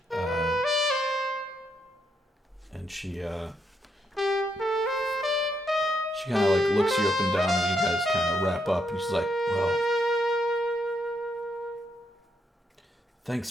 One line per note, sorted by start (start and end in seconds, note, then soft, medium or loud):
0.11 0.28 A#4 medium
0.26 0.66 B4 medium
0.64 0.92 D5 loud
0.91 1.45 C5 medium
4.17 4.41 G4 medium
4.60 4.88 A4 medium
4.87 5.22 C5 medium
5.23 5.49 D5 medium
5.68 6.03 D#5 medium
6.35 6.82 G4 medium
6.81 6.90 A4 medium
6.91 7.39 C5 medium
7.38 7.46 D#5 medium
7.47 7.73 F5 loud
7.77 8.02 F5 medium
8.05 8.50 D#5 medium
8.66 11.85 A#4 medium